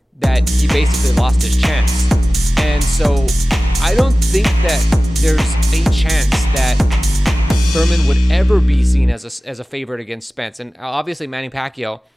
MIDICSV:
0, 0, Header, 1, 3, 480
1, 0, Start_track
1, 0, Tempo, 468750
1, 242, Time_signature, 4, 2, 24, 8
1, 10856, End_track
2, 0, Start_track
2, 0, Title_t, "Sub bass"
2, 0, Program_c, 0, 38
2, 242, Note_on_c, 0, 35, 90
2, 2138, Note_off_c, 0, 35, 0
2, 2162, Note_on_c, 0, 28, 88
2, 4058, Note_off_c, 0, 28, 0
2, 4082, Note_on_c, 0, 33, 92
2, 5978, Note_off_c, 0, 33, 0
2, 6002, Note_on_c, 0, 31, 93
2, 7676, Note_off_c, 0, 31, 0
2, 7682, Note_on_c, 0, 35, 98
2, 9321, Note_off_c, 0, 35, 0
2, 10856, End_track
3, 0, Start_track
3, 0, Title_t, "Drums"
3, 242, Note_on_c, 9, 36, 118
3, 243, Note_on_c, 9, 42, 82
3, 244, Note_on_c, 9, 69, 34
3, 345, Note_off_c, 9, 36, 0
3, 345, Note_off_c, 9, 42, 0
3, 347, Note_off_c, 9, 69, 0
3, 363, Note_on_c, 9, 42, 39
3, 465, Note_off_c, 9, 42, 0
3, 483, Note_on_c, 9, 46, 110
3, 483, Note_on_c, 9, 51, 73
3, 484, Note_on_c, 9, 69, 78
3, 585, Note_off_c, 9, 46, 0
3, 585, Note_off_c, 9, 51, 0
3, 587, Note_off_c, 9, 69, 0
3, 603, Note_on_c, 9, 42, 53
3, 604, Note_on_c, 9, 69, 42
3, 705, Note_off_c, 9, 42, 0
3, 707, Note_off_c, 9, 69, 0
3, 721, Note_on_c, 9, 39, 127
3, 722, Note_on_c, 9, 36, 116
3, 722, Note_on_c, 9, 42, 87
3, 724, Note_on_c, 9, 69, 35
3, 824, Note_off_c, 9, 39, 0
3, 825, Note_off_c, 9, 36, 0
3, 825, Note_off_c, 9, 42, 0
3, 826, Note_off_c, 9, 69, 0
3, 962, Note_on_c, 9, 46, 93
3, 962, Note_on_c, 9, 51, 72
3, 964, Note_on_c, 9, 69, 77
3, 1065, Note_off_c, 9, 46, 0
3, 1065, Note_off_c, 9, 51, 0
3, 1066, Note_off_c, 9, 69, 0
3, 1082, Note_on_c, 9, 42, 54
3, 1084, Note_on_c, 9, 69, 45
3, 1185, Note_off_c, 9, 42, 0
3, 1186, Note_off_c, 9, 69, 0
3, 1202, Note_on_c, 9, 36, 120
3, 1202, Note_on_c, 9, 42, 83
3, 1204, Note_on_c, 9, 69, 34
3, 1304, Note_off_c, 9, 36, 0
3, 1304, Note_off_c, 9, 42, 0
3, 1306, Note_off_c, 9, 69, 0
3, 1322, Note_on_c, 9, 42, 39
3, 1424, Note_off_c, 9, 42, 0
3, 1442, Note_on_c, 9, 46, 102
3, 1442, Note_on_c, 9, 51, 75
3, 1443, Note_on_c, 9, 69, 80
3, 1544, Note_off_c, 9, 46, 0
3, 1544, Note_off_c, 9, 51, 0
3, 1546, Note_off_c, 9, 69, 0
3, 1562, Note_on_c, 9, 42, 59
3, 1563, Note_on_c, 9, 69, 45
3, 1664, Note_off_c, 9, 42, 0
3, 1666, Note_off_c, 9, 69, 0
3, 1680, Note_on_c, 9, 39, 127
3, 1682, Note_on_c, 9, 36, 120
3, 1682, Note_on_c, 9, 42, 83
3, 1683, Note_on_c, 9, 69, 34
3, 1783, Note_off_c, 9, 39, 0
3, 1784, Note_off_c, 9, 36, 0
3, 1784, Note_off_c, 9, 42, 0
3, 1786, Note_off_c, 9, 69, 0
3, 1921, Note_on_c, 9, 46, 92
3, 1921, Note_on_c, 9, 51, 75
3, 1923, Note_on_c, 9, 69, 78
3, 2024, Note_off_c, 9, 46, 0
3, 2024, Note_off_c, 9, 51, 0
3, 2026, Note_off_c, 9, 69, 0
3, 2042, Note_on_c, 9, 42, 54
3, 2044, Note_on_c, 9, 69, 45
3, 2144, Note_off_c, 9, 42, 0
3, 2146, Note_off_c, 9, 69, 0
3, 2162, Note_on_c, 9, 36, 118
3, 2162, Note_on_c, 9, 42, 83
3, 2164, Note_on_c, 9, 69, 33
3, 2264, Note_off_c, 9, 36, 0
3, 2264, Note_off_c, 9, 42, 0
3, 2266, Note_off_c, 9, 69, 0
3, 2282, Note_on_c, 9, 42, 38
3, 2384, Note_off_c, 9, 42, 0
3, 2402, Note_on_c, 9, 46, 109
3, 2402, Note_on_c, 9, 51, 76
3, 2404, Note_on_c, 9, 69, 77
3, 2504, Note_off_c, 9, 46, 0
3, 2504, Note_off_c, 9, 51, 0
3, 2506, Note_off_c, 9, 69, 0
3, 2522, Note_on_c, 9, 42, 53
3, 2524, Note_on_c, 9, 69, 42
3, 2624, Note_off_c, 9, 42, 0
3, 2626, Note_off_c, 9, 69, 0
3, 2641, Note_on_c, 9, 39, 127
3, 2642, Note_on_c, 9, 36, 119
3, 2642, Note_on_c, 9, 42, 83
3, 2644, Note_on_c, 9, 69, 34
3, 2743, Note_off_c, 9, 39, 0
3, 2744, Note_off_c, 9, 36, 0
3, 2744, Note_off_c, 9, 42, 0
3, 2746, Note_off_c, 9, 69, 0
3, 2882, Note_on_c, 9, 46, 96
3, 2882, Note_on_c, 9, 51, 73
3, 2884, Note_on_c, 9, 69, 75
3, 2984, Note_off_c, 9, 46, 0
3, 2984, Note_off_c, 9, 51, 0
3, 2986, Note_off_c, 9, 69, 0
3, 3002, Note_on_c, 9, 42, 54
3, 3004, Note_on_c, 9, 69, 43
3, 3104, Note_off_c, 9, 42, 0
3, 3106, Note_off_c, 9, 69, 0
3, 3122, Note_on_c, 9, 36, 127
3, 3122, Note_on_c, 9, 42, 84
3, 3124, Note_on_c, 9, 69, 33
3, 3224, Note_off_c, 9, 36, 0
3, 3225, Note_off_c, 9, 42, 0
3, 3226, Note_off_c, 9, 69, 0
3, 3242, Note_on_c, 9, 42, 38
3, 3345, Note_off_c, 9, 42, 0
3, 3362, Note_on_c, 9, 46, 112
3, 3362, Note_on_c, 9, 51, 75
3, 3364, Note_on_c, 9, 69, 77
3, 3465, Note_off_c, 9, 46, 0
3, 3465, Note_off_c, 9, 51, 0
3, 3466, Note_off_c, 9, 69, 0
3, 3483, Note_on_c, 9, 42, 56
3, 3484, Note_on_c, 9, 69, 45
3, 3585, Note_off_c, 9, 42, 0
3, 3587, Note_off_c, 9, 69, 0
3, 3601, Note_on_c, 9, 39, 122
3, 3602, Note_on_c, 9, 36, 125
3, 3602, Note_on_c, 9, 42, 81
3, 3604, Note_on_c, 9, 69, 32
3, 3704, Note_off_c, 9, 36, 0
3, 3704, Note_off_c, 9, 39, 0
3, 3705, Note_off_c, 9, 42, 0
3, 3706, Note_off_c, 9, 69, 0
3, 3842, Note_on_c, 9, 46, 96
3, 3842, Note_on_c, 9, 51, 76
3, 3844, Note_on_c, 9, 69, 76
3, 3944, Note_off_c, 9, 46, 0
3, 3944, Note_off_c, 9, 51, 0
3, 3946, Note_off_c, 9, 69, 0
3, 3962, Note_on_c, 9, 42, 56
3, 3964, Note_on_c, 9, 69, 44
3, 4065, Note_off_c, 9, 42, 0
3, 4066, Note_off_c, 9, 69, 0
3, 4082, Note_on_c, 9, 36, 124
3, 4082, Note_on_c, 9, 42, 75
3, 4084, Note_on_c, 9, 69, 32
3, 4184, Note_off_c, 9, 36, 0
3, 4185, Note_off_c, 9, 42, 0
3, 4187, Note_off_c, 9, 69, 0
3, 4202, Note_on_c, 9, 42, 36
3, 4305, Note_off_c, 9, 42, 0
3, 4322, Note_on_c, 9, 46, 113
3, 4322, Note_on_c, 9, 51, 76
3, 4324, Note_on_c, 9, 69, 75
3, 4424, Note_off_c, 9, 46, 0
3, 4424, Note_off_c, 9, 51, 0
3, 4426, Note_off_c, 9, 69, 0
3, 4442, Note_on_c, 9, 42, 51
3, 4444, Note_on_c, 9, 69, 41
3, 4544, Note_off_c, 9, 42, 0
3, 4546, Note_off_c, 9, 69, 0
3, 4561, Note_on_c, 9, 39, 127
3, 4562, Note_on_c, 9, 36, 126
3, 4562, Note_on_c, 9, 42, 84
3, 4564, Note_on_c, 9, 69, 33
3, 4664, Note_off_c, 9, 39, 0
3, 4665, Note_off_c, 9, 36, 0
3, 4665, Note_off_c, 9, 42, 0
3, 4666, Note_off_c, 9, 69, 0
3, 4802, Note_on_c, 9, 46, 97
3, 4802, Note_on_c, 9, 51, 77
3, 4804, Note_on_c, 9, 69, 74
3, 4904, Note_off_c, 9, 46, 0
3, 4904, Note_off_c, 9, 51, 0
3, 4906, Note_off_c, 9, 69, 0
3, 4922, Note_on_c, 9, 42, 51
3, 4924, Note_on_c, 9, 69, 43
3, 5024, Note_off_c, 9, 42, 0
3, 5026, Note_off_c, 9, 69, 0
3, 5042, Note_on_c, 9, 36, 127
3, 5042, Note_on_c, 9, 42, 82
3, 5044, Note_on_c, 9, 69, 34
3, 5144, Note_off_c, 9, 36, 0
3, 5144, Note_off_c, 9, 42, 0
3, 5146, Note_off_c, 9, 69, 0
3, 5162, Note_on_c, 9, 42, 35
3, 5265, Note_off_c, 9, 42, 0
3, 5282, Note_on_c, 9, 46, 113
3, 5282, Note_on_c, 9, 51, 76
3, 5284, Note_on_c, 9, 69, 75
3, 5385, Note_off_c, 9, 46, 0
3, 5385, Note_off_c, 9, 51, 0
3, 5386, Note_off_c, 9, 69, 0
3, 5402, Note_on_c, 9, 42, 55
3, 5404, Note_on_c, 9, 69, 44
3, 5505, Note_off_c, 9, 42, 0
3, 5506, Note_off_c, 9, 69, 0
3, 5521, Note_on_c, 9, 39, 121
3, 5522, Note_on_c, 9, 36, 127
3, 5522, Note_on_c, 9, 42, 80
3, 5524, Note_on_c, 9, 69, 32
3, 5624, Note_off_c, 9, 36, 0
3, 5624, Note_off_c, 9, 39, 0
3, 5625, Note_off_c, 9, 42, 0
3, 5627, Note_off_c, 9, 69, 0
3, 5762, Note_on_c, 9, 46, 100
3, 5762, Note_on_c, 9, 51, 78
3, 5764, Note_on_c, 9, 69, 75
3, 5865, Note_off_c, 9, 46, 0
3, 5865, Note_off_c, 9, 51, 0
3, 5867, Note_off_c, 9, 69, 0
3, 5882, Note_on_c, 9, 42, 54
3, 5884, Note_on_c, 9, 69, 45
3, 5984, Note_off_c, 9, 42, 0
3, 5986, Note_off_c, 9, 69, 0
3, 6002, Note_on_c, 9, 36, 124
3, 6002, Note_on_c, 9, 42, 77
3, 6004, Note_on_c, 9, 69, 34
3, 6104, Note_off_c, 9, 36, 0
3, 6104, Note_off_c, 9, 42, 0
3, 6106, Note_off_c, 9, 69, 0
3, 6122, Note_on_c, 9, 42, 37
3, 6225, Note_off_c, 9, 42, 0
3, 6242, Note_on_c, 9, 46, 111
3, 6242, Note_on_c, 9, 51, 81
3, 6244, Note_on_c, 9, 69, 78
3, 6344, Note_off_c, 9, 46, 0
3, 6344, Note_off_c, 9, 51, 0
3, 6346, Note_off_c, 9, 69, 0
3, 6362, Note_on_c, 9, 42, 50
3, 6364, Note_on_c, 9, 69, 44
3, 6464, Note_off_c, 9, 42, 0
3, 6466, Note_off_c, 9, 69, 0
3, 6481, Note_on_c, 9, 39, 125
3, 6482, Note_on_c, 9, 36, 124
3, 6482, Note_on_c, 9, 42, 78
3, 6484, Note_on_c, 9, 69, 35
3, 6584, Note_off_c, 9, 36, 0
3, 6584, Note_off_c, 9, 39, 0
3, 6585, Note_off_c, 9, 42, 0
3, 6586, Note_off_c, 9, 69, 0
3, 6722, Note_on_c, 9, 46, 96
3, 6722, Note_on_c, 9, 51, 78
3, 6724, Note_on_c, 9, 69, 78
3, 6824, Note_off_c, 9, 46, 0
3, 6824, Note_off_c, 9, 51, 0
3, 6826, Note_off_c, 9, 69, 0
3, 6842, Note_on_c, 9, 42, 49
3, 6843, Note_on_c, 9, 69, 44
3, 6944, Note_off_c, 9, 42, 0
3, 6946, Note_off_c, 9, 69, 0
3, 6962, Note_on_c, 9, 36, 127
3, 6962, Note_on_c, 9, 42, 80
3, 6964, Note_on_c, 9, 69, 33
3, 7064, Note_off_c, 9, 36, 0
3, 7064, Note_off_c, 9, 42, 0
3, 7066, Note_off_c, 9, 69, 0
3, 7081, Note_on_c, 9, 39, 36
3, 7082, Note_on_c, 9, 42, 35
3, 7183, Note_off_c, 9, 39, 0
3, 7184, Note_off_c, 9, 42, 0
3, 7201, Note_on_c, 9, 46, 109
3, 7201, Note_on_c, 9, 51, 83
3, 7203, Note_on_c, 9, 69, 76
3, 7304, Note_off_c, 9, 46, 0
3, 7304, Note_off_c, 9, 51, 0
3, 7306, Note_off_c, 9, 69, 0
3, 7321, Note_on_c, 9, 42, 51
3, 7323, Note_on_c, 9, 69, 46
3, 7424, Note_off_c, 9, 42, 0
3, 7426, Note_off_c, 9, 69, 0
3, 7441, Note_on_c, 9, 39, 119
3, 7442, Note_on_c, 9, 36, 127
3, 7442, Note_on_c, 9, 42, 77
3, 7444, Note_on_c, 9, 69, 33
3, 7543, Note_off_c, 9, 39, 0
3, 7544, Note_off_c, 9, 36, 0
3, 7544, Note_off_c, 9, 42, 0
3, 7546, Note_off_c, 9, 69, 0
3, 7682, Note_on_c, 9, 36, 114
3, 7682, Note_on_c, 9, 49, 89
3, 7784, Note_off_c, 9, 36, 0
3, 7784, Note_off_c, 9, 49, 0
3, 10856, End_track
0, 0, End_of_file